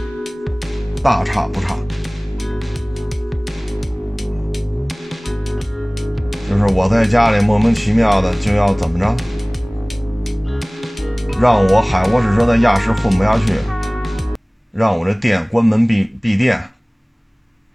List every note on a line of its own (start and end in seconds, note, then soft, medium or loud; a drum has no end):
0.00 2.35 B3 medium
0.00 2.36 D#4 medium
0.00 2.37 F#4 medium
0.00 2.39 G#4 medium
0.26 closed hi-hat medium
0.47 kick medium
0.62 1.66 G#1 medium
0.62 snare loud
0.62 closed hi-hat medium
0.97 kick medium
0.97 closed hi-hat medium
1.33 closed hi-hat medium
1.54 snare medium
1.69 3.09 G#1 medium
1.69 closed hi-hat medium
1.90 snare soft
2.04 snare loud
2.04 closed hi-hat medium
2.38 2.71 B3 medium
2.38 2.72 D#4 medium
2.38 2.73 F#4 medium
2.38 2.73 G#4 medium
2.38 closed hi-hat medium
2.62 snare medium
2.72 5.20 B3 medium
2.72 5.22 D#4 medium
2.72 kick loud
2.72 closed hi-hat medium
2.77 5.23 F#4 medium
2.77 5.24 G#4 medium
2.96 closed hi-hat soft
3.11 kick medium
3.11 closed hi-hat medium
3.32 kick medium
3.47 4.16 G#1 medium
3.47 snare loud
3.47 closed hi-hat medium
3.68 closed hi-hat soft
3.83 kick medium
3.83 closed hi-hat medium
4.19 4.76 G#1 medium
4.19 closed hi-hat medium
4.54 closed hi-hat medium
4.75 4.88 C#2 medium
4.90 snare loud
4.90 closed hi-hat medium
5.11 snare soft
5.24 6.30 G#1 medium
5.24 5.57 B3 medium
5.24 5.58 D#4 medium
5.24 5.58 F#4 medium
5.24 5.59 G#4 medium
5.24 closed hi-hat medium
5.46 closed hi-hat soft
5.58 8.06 C#4 medium
5.58 8.07 D#4 medium
5.58 kick loud
5.58 closed hi-hat medium
5.63 8.09 F4 medium
5.63 8.10 G#4 loud
5.97 closed hi-hat medium
6.18 kick medium
6.33 7.37 G#1 medium
6.33 snare loud
6.33 closed hi-hat medium
6.68 kick medium
6.68 closed hi-hat medium
7.04 closed hi-hat medium
7.26 snare medium
7.40 8.80 G#1 medium
7.40 closed hi-hat medium
7.62 snare soft
7.76 snare loud
7.76 closed hi-hat medium
8.09 8.42 C#4 medium
8.09 8.43 D#4 medium
8.09 8.44 F4 medium
8.09 8.45 G#4 medium
8.09 closed hi-hat medium
8.33 snare soft
8.43 10.40 C#4 medium
8.43 10.42 D#4 medium
8.47 10.43 F4 medium
8.47 10.44 G#4 medium
8.47 kick loud
8.47 closed hi-hat medium
8.68 closed hi-hat soft
8.83 kick loud
8.83 closed hi-hat medium
9.04 kick medium
9.19 9.87 G#1 medium
9.19 snare loud
9.19 closed hi-hat medium
9.39 closed hi-hat soft
9.54 kick medium
9.54 closed hi-hat medium
9.90 10.48 G#1 medium
9.90 closed hi-hat medium
10.26 closed hi-hat medium
10.45 10.60 C#2 loud
10.45 10.93 C#4 medium
10.45 10.93 D#4 medium
10.45 10.94 F4 medium
10.45 10.95 G#4 medium
10.62 snare loud
10.62 closed hi-hat medium
10.83 snare soft
10.95 12.02 G#1 medium
10.95 11.28 C#4 medium
10.95 11.29 D#4 medium
10.95 11.30 F4 medium
10.95 11.30 A#4 medium
10.95 closed hi-hat medium
11.18 closed hi-hat soft
11.29 13.78 B3 loud
11.29 13.79 D#4 medium
11.29 kick loud
11.29 closed hi-hat medium
11.34 13.80 F#4 medium
11.34 11.84 F#4 medium
11.34 13.81 G#4 loud
11.69 closed hi-hat medium
11.89 12.53 F#4 medium
11.89 kick medium
12.04 13.09 G#1 loud
12.04 snare loud
12.04 closed hi-hat medium
12.40 kick medium
12.40 closed hi-hat medium
12.62 13.08 A#4 medium
12.76 closed hi-hat medium
12.97 snare medium
13.12 14.35 G#1 medium
13.12 closed hi-hat medium
13.33 snare soft
13.47 snare loud
13.47 closed hi-hat medium
13.69 14.15 F#4 loud
13.81 14.14 B3 medium
13.81 14.15 D#4 medium
13.81 14.16 F#4 medium
13.81 14.16 G#4 medium
13.81 closed hi-hat medium
14.05 snare soft
14.15 14.35 B3 medium
14.15 14.35 D#4 medium
14.15 kick loud
14.15 closed hi-hat medium
14.20 14.35 F#3 medium
14.20 14.35 G#4 medium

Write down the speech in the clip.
大差不差。就是我在家里莫名其妙的就要怎么着，让我海沃士车在亚市混不下去，让我这店关门闭闭店，